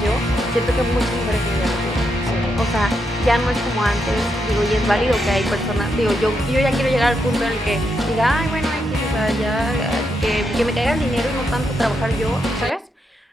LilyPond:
<<
  \new Staff \with { instrumentName = "Lead electric guitar" } { \time 4/4 \key bes \phrygian \tempo 4 = 189 r1 | r1 | r1 | r2. r8 <aes' aes''>8 |
\key ees \minor <ges' ges''>4 <ges' ges''>8 <ges' ges''>8 <ees' ees''>2 | <des' des''>2.~ <des' des''>8 <aes' aes''>8 | <ges' ges''>4 <ges' ges''>8 <f' f''>8 <ees' ees''>2 | <des' des''>2.~ <des' des''>8 r8 |
r1 | r2. r8 <aes' aes''>8 | }
  \new Staff \with { instrumentName = "Distorted electric guitar" } { \clef bass \time 4/4 \key bes \phrygian <bes, f bes>8 <bes, f bes>8 <bes, f bes>8 <bes, f bes>8 <bes, f bes>8 <bes, f bes>8 <bes, f bes>8 <bes, f bes>8 | <bes, f bes>8 <bes, f bes>8 <bes, f bes>8 <bes, f bes>8 <bes, f bes>8 <bes, f bes>8 <bes, f bes>8 <bes, f bes>8 | <bes, f bes>2.~ <bes, f bes>8 <bes, f bes>8 | <bes, f bes>2.~ <bes, f bes>8 <bes, f bes>8 |
\key ees \minor <ees, bes, ees>2~ <ees, bes, ees>8 <ees, bes, ees>8 <ees, bes, ees>8 <ges, des ges>8~ | <ges, des ges>2 <ges, des ges>8 <ges, des ges>4 <aes, ees aes>8~ | <aes, ees aes>2 <aes, ees aes>8 <aes, ees aes>4 r8 | <des aes des'>2~ <des aes des'>8 <des aes des'>8 <des aes des'>4 |
<ees, bes, ees>2~ <ees, bes, ees>8 <ees, bes, ees>8 <ees, bes, ees>8 <ges, des ges>8~ | <ges, des ges>2 <ges, des ges>8 <ges, des ges>4 <aes, ees aes>8 | }
  \new Staff \with { instrumentName = "Overdriven electric guitar" } { \clef bass \time 4/4 \key bes \phrygian <bes, f bes>1 | <bes, f bes>1 | <bes, f bes>8 <bes, f bes>8 <bes, f bes>8 <bes, f bes>8 <bes, f bes>8 <bes, f bes>8 <bes, f bes>8 <bes, f bes>8 | <bes, f bes>8 <bes, f bes>8 <bes, f bes>8 <bes, f bes>8 <bes, f bes>8 <bes, f bes>8 <bes, f bes>8 <bes, f bes>8 |
\key ees \minor <ees, bes, ees>8 <ees, bes,>8 <ees, bes,>8 <ees, bes,>8 <ees, bes,>8 <ees, bes,>8 <ees, bes, ees>8 <ges, des ges>8 | <ges, des>8 <ges, des>8 <ges, des>8 <ges, des>8 <ges, des>8 <ges, des>8 <ges, des ges>8 <aes, ees aes>8 | <aes, ees>8 <aes, ees>8 <aes, ees>8 <aes, ees>8 <aes, ees>8 <aes, ees>8 <aes, ees aes>8 <aes, ees>8 | <des aes des'>8 <des aes>8 <des aes>8 <des aes>8 <des aes>8 <des aes>8 <des aes des'>8 <des aes>8 |
<ees, bes, ees>8 <ees, bes,>8 <ees, bes,>8 <ees, bes,>8 <ees, bes,>8 <ees, bes,>8 <ees, bes, ees>8 <ges, des ges>8 | <ges, des>8 <ges, des>8 <ges, des>8 <ges, des>8 <ges, des>8 <ges, des>8 <ges, des ges>8 <aes, ees aes>8 | }
  \new Staff \with { instrumentName = "Overdriven electric guitar" } { \clef bass \time 4/4 \key bes \phrygian <bes, f bes>4. <bes, f bes>2~ <bes, f bes>8 | <bes, f bes>4. <bes, f bes>2~ <bes, f bes>8 | <bes, f bes>8 <bes, f bes>8 <bes, f bes>8 <bes, f bes>8 <bes, f bes>8 <bes, f bes>8 <bes, f bes>8 <bes, f bes>8 | <bes, f bes>8 <bes, f bes>8 <bes, f bes>8 <bes, f bes>8 <bes, f bes>8 <bes, f bes>8 <bes, f bes>8 <bes, f bes>8 |
\key ees \minor <ees, bes, ees>8 <ees, bes,>8 <ees, bes,>8 <ees, bes,>8 <ees, bes,>8 <ees, bes,>8 <ees, bes, ees>8 <ges, des ges>8 | <ges, des>8 <ges, des>8 <ges, des>8 <ges, des>8 <ges, des>8 <ges, des>8 <ges, des ges>8 <aes, ees aes>8 | <aes, ees>8 <aes, ees>8 <aes, ees>8 <aes, ees>8 <aes, ees>8 <aes, ees>8 <aes, ees aes>8 <aes, ees>8 | <des aes des'>8 <des aes>8 <des aes>8 <des aes>8 <des aes>8 <des aes>8 <des aes des'>8 <des aes>8 |
<ees, bes, ees>8 <ees, bes,>8 <ees, bes,>8 <ees, bes,>8 <ees, bes,>8 <ees, bes,>8 <ees, bes, ees>8 <ges, des ges>8 | <ges, des>8 <ges, des>8 <ges, des>8 <ges, des>8 <ges, des>8 <ges, des>8 <ges, des ges>8 <aes, ees aes>8 | }
  \new Staff \with { instrumentName = "Picked electric bass" } { \clef bass \time 4/4 \key bes \phrygian bes,,8 bes,,8 bes,,8 bes,,8 d,8 f,,8 bes,,8 f,,8 | bes,,8 bes,,8 bes,,8 bes,,8 d,8 f,,8 bes,,8 f,,8 | bes,,8 bes,,8 bes,,8 bes,,8 bes,,8 bes,,8 bes,,8 bes,8 | bes,,8 bes,,8 f,8 bes,,8 bes,,8 bes,,8 bes,,8 aes,,8 |
\key ees \minor ees,,4 ees,,8 ees,,8 ees,,8 ees,,8 aes,,8 ges,,8 | ges,,8 ges,,8 ges,,4 ges,,8 ges,8 ges,,8 aes,,8 | aes,,4 aes,,8 aes,,8 aes,,8 aes,,8 ees,8 ees,8 | des,8 des,8 des,4 des,8 des8 des,8 f,8 |
ees,,4 ees,,8 ees,,8 ees,,8 ees,,8 aes,,8 ges,,8 | ges,,8 ges,,8 ges,,4 ges,,8 ges,8 g,,8 aes,,8 | }
  \new DrumStaff \with { instrumentName = "Drums" } \drummode { \time 4/4 <hho bd>8. bd16 <hho sn>4 <hho bd>8. bd16 <hho sn>4 | <hho bd>8. bd16 <hho sn>4 <bd sn>4 toml8 tomfh8 | <cymc bd>8 cymc16 bd16 <cymc sn>8 cymc8 <cymc bd>8 cymc16 bd16 <cymc sn>8 cymc8 | <cymc bd>8 cymc16 bd16 <cymc sn>8 cymc8 <cymc bd>8 cymc16 bd16 sn8 tomfh8 |
<cymc bd>8 bd8 <hho sn>4 <hho bd>8 bd8 <hho sn>4 | <hho bd>8 bd8 <hho sn>4 <hho bd>8 bd8 <hho sn>4 | <hho bd>8 bd8 <hho sn>4 <hho bd>8 bd8 <hho sn>4 | <hho bd>8 bd8 <hho sn>4 <hho bd>8 bd8 <hho sn>4 |
<cymc bd>8 bd8 <hho sn>4 <hho bd>8 bd8 <hho sn>4 | <hho bd>8 bd8 <hho sn>4 <hho bd>8 bd8 <hho sn>4 | }
>>